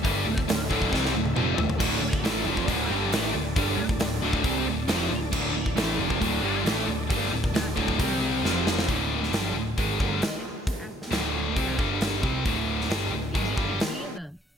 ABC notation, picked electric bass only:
X:1
M:4/4
L:1/8
Q:1/4=135
K:Dm
V:1 name="Picked electric bass" clef=bass
G,,, D,,, D,,, D,,, C,, D,,, F,,, D,,, | D,,, D,,, A,,, F,,, D,,, G,,, A,,, D,,, | G,,, D,,, D,,, D,,, C,, D,,, F,,, D,,, | D,,, D,,, A,,, F,,, D,,, G,,, A,,, D,,, |
G,,, D,,, D,,, D,,, C,,2 F,,,2 | D,,,2 G,,, D,,, ^G,,, =G,,, z2 | z2 D,,,2 C,, G,,,2 C,, | D,,,2 G,,, D,,, ^G,,, =G,,, z2 |]